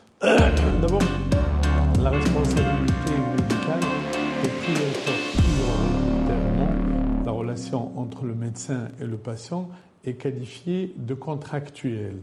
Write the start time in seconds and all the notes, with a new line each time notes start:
0.37 D2 F#3 C4 D4 F4 F#4 C5 D5 F5, kick, closed hi-hat, riser
0.57 closed hi-hat
0.70 F#1
0.88 closed hi-hat
1.00 D4 F4 F#4 C5, snare, closed hi-hat
1.32 D2 D4 F4 F#4 C5 D5, kick, closed hi-hat
1.63 D4 F4 F#4 C5, closed hi-hat
1.95 kick, closed hi-hat
2.13 D4 F4 F#4 C5
2.26 C2, snare, closed hi-hat
2.45 closed hi-hat
2.51 closed hi-hat
2.57 D4 F4 F#4 C5 F5, kick, closed hi-hat
2.88 D4 F4 F#4 C5, kick, closed hi-hat
3.07 closed hi-hat
3.38 kick, closed hi-hat
3.50 D4 F4 F#4 C5, snare, closed hi-hat
3.82 D2 D4 F4 F#4 C5, closed hi-hat
4.13 D4 F4 F#4 C5, closed hi-hat
4.44 kick, closed hi-hat
4.63 D4 F4 F#4 C5
4.76 C2, snare, closed hi-hat
4.95 snare, closed hi-hat
5.07 D2 D4 F4 F#4 C5, closed hi-hat
5.38 D1 F#3 C4 D4 F4 F#4 C5 D5 F5, kick, crash